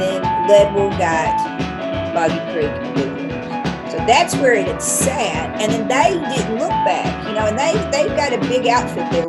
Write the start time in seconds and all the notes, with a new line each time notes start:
Already playing: A3
0.04 F#5
0.09 A2 E3 A3 C#4 E4 C#5 E5 A5, muted upright bass stroke
0.22 C#2 A2 E3 F#3 A3 C#4 E4 C#5 E5 F#5 A5, hi-hat pedal, high tom
0.43 A2 F#3 A3 C#4 E4 C#5 E5 A5
0.57 D2 A2 E3 A3 C#4 E4 C#5 E5 A5, kick, mid tom
0.77 A2 E3 C#4 E4 C#5 E5 G#5 A5, muted upright bass stroke, mid tom
0.81 A3
0.90 F#2 A2 E3 A3 C#4 E4 C#5 E5 F#5 A5, floor tom, hi-hat pedal
1.11 A2 E3 A3 C#4 E4 C#5 E5 A5, floor tom
1.24 A1 A2 E3 A3 C#4 E4 C#5 E5 A5, kick, snare
1.45 A2 E3 A3 C#4 E4 C#5 E5 F#5 B5, snare
1.58 D2 A2 E3 F#3 A3 C#4 E4 C#5 E5 A5, snare, hi-hat pedal
1.78 A2 F#3 A3 C#4 E4 C#5 E5 A5, snare
1.92 F#2 A2 E3 A3 C#4 E4 C#5 E5 A5, kick, snare
2.04 snare
2.13 A2 E3 A3 C#4 E4 C#5 E5 F#5, snare
2.26 A2 E3 A3 C#4 E4 C#5 E5 A5, snare, hi-hat pedal
2.46 A2 E3 C#4 E4 C#5 E5 F#5, muted upright bass stroke, snare
2.51 A3
2.61 E1 E2 B2 E3 G#3 D4 E4 B4 C#5 E5 G#5, kick, snare
2.80 E2 B2 E3 G#3 D4 E4 B4 E5 F#5, snare
2.94 G#1 E2 B2 C#3 E3 G#3 D4 E4 B4 E5 G#5, snare, hi-hat pedal
3.15 E2 C#3 E3 G#3 D4 E4 B4 E5 G#5, muted upright bass stroke, snare
3.28 A1 E2 B2 E3 G#3 D4 E4 B4 E5 G#5, kick, snare
3.41 snare
3.48 E2 B2 E3 G#3 D4 E4 B4 G#5, muted upright bass stroke, snare
3.52 E5 F#5
3.63 C#2 E2 B2 E3 G#3 D4 E4 B4 E5 F#5 G#5, snare, hi-hat pedal
3.83 E2 B2 E3 G#3 D4 E4 B4 E5 G#5, muted upright bass stroke, snare
3.97 E1 E2 B2 E3 G#3 D4 E4 B4 E5 G#5, kick, snare
4.17 E2 B2 E3 G#3 D4 E4 B4 E5 F#5 G#5, muted upright bass stroke, snare
4.30 A1 E2 B2 C#3 E3 G#3 D4 E4 B4 E5 G#5, snare, hi-hat pedal
4.48 F#5
4.52 E2 C#3 E3 G#3 D4 E4 B4 E5 G#5, snare
4.60 snare
4.65 C#2 E2 B2 E3 G#3 D4 E4 B4 D5 E5 G#5, kick, snare
4.85 E2 B2 E3 G#3 D4 E4 B4 E5 G#5, snare
4.94 snare
4.99 E2 B2 E3 G#3 D4 E4 B4 E5 G#5, snare, hi-hat pedal
5.19 E2 B2 G#3 D4 E4 B4 D5 E5 B5, muted upright bass stroke, snare
5.24 E3
5.33 E1 E2 B2 E3 G#3 D4 E4 B4 E5 F#5 B5, kick, snare
5.53 E2 B2 E3 G#3 D4 E4 B4 E5 G#5, snare
5.67 G#1 E2 B2 C#3 E3 G#3 D4 E4 B4 E5 F#5, snare, hi-hat pedal
5.87 E2 C#3 E3 G#3 D4 E4 B4 E5 G#5, muted upright bass stroke, snare
5.96 snare
6.01 A1 E2 B2 E3 G#3 D4 E4 B4 E5 G#5, kick, snare
6.22 E2 B2 E3 G#3 D4 E4 B4 E5 F#5 G#5, snare
6.30 snare
6.35 C#2 E2 B2 E3 G#3 D4 E4 B4 E5 F#5 B5, snare, hi-hat pedal
6.55 E2 B2 E3 G#3 D4 E4 B4 E5 F#5, snare
6.69 A1 A2 E3 A3 C#4 E4 C#5 E5 A5, kick, snare
6.90 A2 E3 A3 C#4 E4 C#5 E5 F#5 A5, snare
7.03 D2 A2 E3 F#3 A3 C#4 C#5 E5 B5, snare, hi-hat pedal
7.07 E4
7.25 A2 F#3 A3 C#4 E4 C#5 E5 A5, muted upright bass stroke, snare
7.38 F#2 A2 E3 A3 C#4 E4 C#5 E5 A5, kick, snare
7.59 A2 E3 A3 C#4 E4 C#5 E5 B5, snare
7.67 snare
7.72 D#2 A2 E3 A3 C#4 E4 C#5 E5 F#5, snare, hi-hat pedal
7.93 A2 E3 C#4 E4 C#5 E5 A5, snare
7.98 A3
8.07 E1 E2 B2 E3 G#3 D4 E4 B4 C#5 E5 G#5, kick, snare
8.28 E2 B2 G#3 D4 E4 B4 E5 G#5, snare
8.32 E3
8.41 G#1 E2 B2 C#3 E3 G#3 D4 E4 B4 E5 G#5, snare, hi-hat pedal
8.62 E2 C#3 G#3 D4 E4 B4 E5 B5, muted upright bass stroke, snare
8.66 E3
8.76 A1 E2 B2 E3 G#3 D4 E4 B4 E5 G#5, kick, snare
8.87 snare
8.97 E2 B2 E3 G#3 D4 E4 B4 E5 G#5, muted upright bass stroke, snare
9.04 snare
9.09 C#2 E2 B2 E3 G#3 D4 E4 B4 E5 F#5 G#5, snare, hi-hat pedal